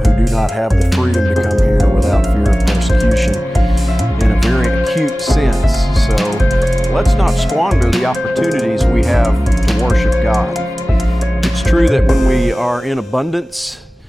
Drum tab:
CC |------------------------------------------------------------------------------------------------|------------------------------------------------------------------------------------------------|------------------------------------------------------------------------------------------------|------------------------------------------------------------------------------------------------|
HH |x-----------o-----------x-----------x-----x-----x-----------x-----------x---x---x---x-----------|x-----------o-----------x-----------x---x---x---x---x---x---x-----x-----x--x--x--x--x-----------|x-----------o-----------x-----------x-----------x-----------x-----------x-----x-----x-----x-----|x-----------o-----------x-----------x---x---x---x---x---x---x-----x-----x--x--x--x--x-----------|
CP |------------------------------------------------x-----------------------------------------------|------------------------------------------------x-----------------------------------------------|------------------------------------------------x-----------------------------------------------|------------------------------------------------x-----------------------------------------------|
SD |------------------------------------------------o-----------------------------------------------|------------------------------------------------o-----------------------------------------------|------------------------------------------------o-----------------------------------------------|------------------------------------------------o-----------------------------------------------|
BD |o-----------------------------------o-----------------------------------------------o-----------|o-----------------o-----------------o-----------------------o-----------------------------------|o-----------------------------------o-----------------------------------------------------------|o-----------------o-----------------o-----------------------o-----------------------------------|

CC |------------------------------------------------------------------------------------------------|------------------------------------------------------------------------------------------------|------------------------------------------------------------------------------------x-----------|------------------------------------------------------------------------------------------------|
HH |x-----------o-----------x-----------x-----x-----x-----------x-----------x---x---x---x-----------|x-----------o-----------x-----------x--x--x--x--x-----x-----x-----------x-----------x-----------|x-----------x-----------x-----------x-----------x-----------x-----------x-----------------------|------------------------------------------------------------------------------------------------|
CP |------------------------------------------------x-----------------------------------------------|------------------------------------------------x-----------------------------------------------|------------------------------------------------x-----------------------------------------------|------------------------------------------------------------------------------------------------|
SD |------------------------------------------------o-----------------------------------------------|------------------------------------------------o-----------------------------------------------|------------------------------------------------o-----------------------------------------------|------------------------------------------------------------------------------------------------|
BD |o-----------------------------------o-----------------------------------------------------------|o-----------------o-----------------o-----------------------o-----------------------------------|------------------o-----------------------------------------o-----------------o-----o-----------|------------------------------------------------------------------------------------------------|